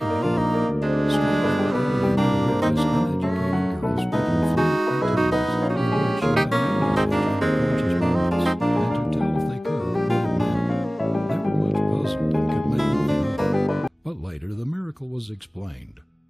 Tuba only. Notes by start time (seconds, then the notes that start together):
0.23 A#1
0.68 D2
1.43 G1
1.73 B1
1.88 C2
2.62 D#2
3.07 F#2
3.82 B1
4.12 C#2
4.27 E2
5.01 B1
5.46 A#1
6.21 D#2
6.51 A#1
6.66 G#1
7.41 D#2
7.85 F2
8.60 A#1
8.90 D2
9.05 D#2
9.79 A#1
10.24 A#1
10.99 A1
11.29 A1
11.44 G#1
12.19 D#2
12.64 D2
13.38 G1
13.83 C2